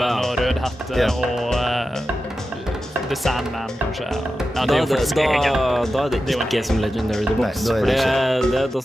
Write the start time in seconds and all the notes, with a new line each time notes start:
0.09 shekere
0.23 bombo rim, cowbell, djembe slap, shekere
0.37 bombo rim, bombo low, djembe slap, djembe tone, djembe bass, shekere
0.50 cowbell, djembe bass
0.65 bombo rim, djembe slap, shekere
0.80 bombo rim, djembe slap, djembe tone, shekere
0.94 bombo low, cowbell, djembe tone, djembe bass, shekere
1.08 bombo rim, djembe bass, shekere
1.23 bombo rim, cowbell, djembe slap, djembe tone
1.37 djembe slap, shekere
1.51 bombo low, cowbell, djembe tone, djembe bass, shekere
1.66 bombo rim, djembe tone
1.80 djembe slap
1.95 cowbell, djembe slap, shekere
2.09 bombo rim, bombo low, djembe slap, djembe tone, djembe bass
2.24 cowbell
2.30 djembe slap
2.38 djembe slap, shekere
2.52 bombo rim, djembe tone
2.66 bombo low, cowbell, djembe slap, djembe bass
2.75 djembe slap
2.82 shekere
2.96 bombo rim, cowbell, djembe slap, djembe tone, shekere
3.03 djembe slap
3.10 djembe slap
3.25 bombo low, cowbell, djembe bass, shekere
3.38 bombo rim, djembe slap, djembe tone
3.46 djembe slap
3.53 djembe slap
3.68 cowbell, djembe slap, shekere
3.81 bombo rim, bombo low, djembe slap, djembe tone, djembe bass
3.97 cowbell
4.11 djembe tone, shekere
4.25 bombo rim, djembe tone
4.40 bombo low, cowbell, djembe slap, djembe bass
4.55 djembe tone, shekere
4.68 bombo rim, cowbell, djembe slap, djembe tone, shekere
4.83 djembe tone
4.97 bombo low, cowbell, djembe slap, djembe bass, shekere
5.11 bombo rim, djembe tone
5.26 djembe slap, djembe tone
5.40 cowbell, djembe slap, djembe tone, shekere
5.55 bombo rim, bombo low, djembe slap, djembe tone, djembe bass
5.69 cowbell, djembe tone
5.83 djembe tone, shekere
5.98 bombo rim, djembe tone
6.12 bombo low, cowbell, djembe slap, djembe bass
6.26 djembe tone, shekere
6.41 bombo rim, cowbell, djembe slap, djembe tone, shekere
6.69 bombo rim, bombo low, cowbell, djembe slap, djembe tone, djembe bass, shekere
6.83 bombo rim, djembe slap
6.98 djembe slap, djembe tone, shekere
7.13 cowbell, shekere
7.27 bombo rim, bombo low, djembe slap, djembe tone, djembe bass
7.42 cowbell
7.56 djembe tone, shekere
7.70 bombo rim, djembe tone
7.85 bombo rim, bombo low, cowbell, shekere
7.99 djembe slap, shekere
8.14 cowbell, djembe slap, djembe tone, shekere
8.29 djembe slap
8.41 F#4, bombo low, cowbell, djembe bass, shekere
8.56 bombo rim, djembe slap, djembe tone, shekere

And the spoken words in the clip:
ah, ja. og Rødhette yeah. og uh, The Sandman, kanskje. Ja, det da, er jo da, da, egen. da er det Det er ikke som Legendary The Box. Nei, da er det det, det, da